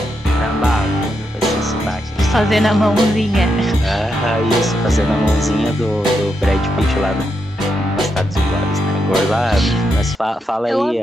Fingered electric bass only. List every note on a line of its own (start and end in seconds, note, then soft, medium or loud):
0.00 0.23 D1 medium
0.25 0.61 D1 medium
0.63 1.00 G1 loud
1.02 1.38 D1 medium
1.41 1.77 D1 loud
1.80 2.16 D1 medium
2.19 2.92 G1 loud
2.96 3.32 G1 medium
3.34 3.70 A#1 loud
3.73 4.09 G1 medium
4.10 4.47 G1 medium
4.51 4.86 A#1 medium
4.89 5.62 D2 medium
5.65 6.01 G1 medium
6.04 6.40 G1 medium
6.43 6.79 G1 medium
6.81 7.17 C2 loud
7.19 7.55 G1 medium
7.58 7.94 G1 medium
7.96 8.33 G1 medium
8.37 9.09 G1 medium
9.12 9.48 G1 medium
9.51 9.87 A#1 medium
9.91 10.15 G1 medium